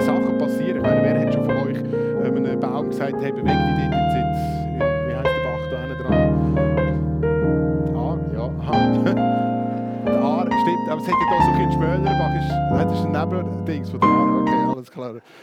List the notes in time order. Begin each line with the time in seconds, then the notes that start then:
Already playing: A#2 G#3 A#3 D4 C5
0.00 C4
0.78 A#2 G#3
0.84 C4 D#5
0.89 D3
1.27 D5
1.49 C5
1.93 A#4
2.15 G#3 A#3 C4
2.48 F4
2.81 G4
3.13 G#4
3.42 D#2 C#3 G3
3.48 F4 G5
3.92 F5
4.81 C#5
5.25 C5
6.08 D#2 C#3 G3 F4 D#5
6.57 C#5
6.77 C5
7.23 A#4
7.41 C#3 F3 D#4
8.69 A#2 G#3 G5
8.75 C4
8.80 D4
9.17 F5
10.04 G#3 A#3 C4 D5
10.51 A#5
11.12 C6
11.21 A#5
11.28 G#5
11.33 A#5
11.39 D2 D3 F3 C4 A5
12.06 G5
12.50 F5
12.70 G2 F3 G#3 B3
14.02 C3 G3 A#3 D#4 C6
14.47 A#5